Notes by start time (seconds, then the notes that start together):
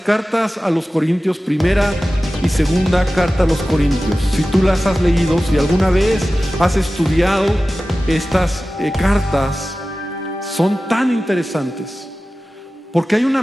1.60 G3 D4 G4 D5, kick, closed hi-hat, shekere
1.70 G1 G3 G4, shekere
1.76 G4 G5
1.81 G1 G3 G4, open hi-hat, high bongo, shekere
1.92 F1 F3 C5, closed hi-hat, shekere
2.02 G4, kick, snare, closed hi-hat, high bongo, shekere
2.13 G1 G3 D#5, shekere
2.23 G1 B3 G4, snare, open hi-hat, shekere
2.33 G1 D4 G5, closed hi-hat, high bongo, shekere
2.44 G4, kick, closed hi-hat, shekere
2.54 G1 G3 G4, high bongo, shekere
2.65 G1 G3 G4, open hi-hat, shekere
2.75 G1 F3 G5, closed hi-hat, shekere
2.86 G4, kick, snare, closed hi-hat, high bongo, shekere
2.96 G1 G3 G4, shekere
3.07 G1 G4 G5, open hi-hat, high bongo, shekere
3.17 G1 G3 G4, closed hi-hat, shekere
3.28 D5, kick, closed hi-hat, shekere
3.38 G1 G3 G4, high bongo, shekere
3.49 G1 G3 C5, open hi-hat, shekere
3.59 G1 F3 G4, closed hi-hat, high bongo, shekere
3.70 G4, kick, snare, closed hi-hat, shekere
3.80 G1 G3 G4, shekere
3.91 G1 B3 B4, open hi-hat, high bongo, shekere
4.01 G1 D4 G4, closed hi-hat, shekere
4.12 G4, kick, closed hi-hat, high bongo, shekere
4.22 G1 G3 B4
4.33 G1 G3 G4, snare, open hi-hat, shekere
4.43 G1 F3 G4, closed hi-hat, high bongo, shekere
4.54 G4, kick, snare, closed hi-hat, shekere
4.64 G#1 G3 G4, high bongo, shekere
4.75 G#1 G4, open hi-hat, shekere
4.85 G#1 G3 G4, closed hi-hat, shekere
4.96 D5, kick, closed hi-hat, high bongo, shekere
5.06 G1 G3 G4, shekere
5.17 G1 G3 G4, open hi-hat, high bongo, shekere
5.27 F1 F3 C5, closed hi-hat, shekere
5.38 G4, kick, snare, closed hi-hat, shekere
5.47 G1 G3 D#5, high bongo, shekere
5.59 G1 B3 G4, snare, open hi-hat, shekere
5.69 G1 D4 G5, closed hi-hat, high bongo, shekere
5.80 G4, kick, closed hi-hat, shekere
5.90 G1 G3 G4, shekere
6.01 G1 G3 G4, open hi-hat, high bongo, shekere
6.11 G1 F3 G5, closed hi-hat, shekere
6.22 G4, kick, snare, closed hi-hat, high bongo, shekere
6.32 G1 G3 G4, shekere
6.43 G1 G4 G5, open hi-hat, shekere
6.53 G1 G3 G4, closed hi-hat, high bongo, shekere
6.64 kick, closed hi-hat
6.74 high bongo
6.85 open hi-hat
6.95 closed hi-hat
7.06 kick, snare, closed hi-hat, high bongo
7.27 open hi-hat, high bongo
7.37 closed hi-hat
7.48 kick, closed hi-hat
7.58 high bongo
7.69 snare, open hi-hat
7.79 high bongo
7.90 kick, snare, closed hi-hat
8.11 open hi-hat, high bongo
8.21 closed hi-hat
8.32 G1 G3 D4 G4 G5, kick, snare
8.38 G4
8.44 G5
8.95 G1 G3 G5, kick, crash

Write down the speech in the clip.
cartas a los Corintios, primera y segunda carta a los Corintios, si tú las has leído, si alguna vez has estudiado estas eh, cartas, son tan interesantes, porque hay una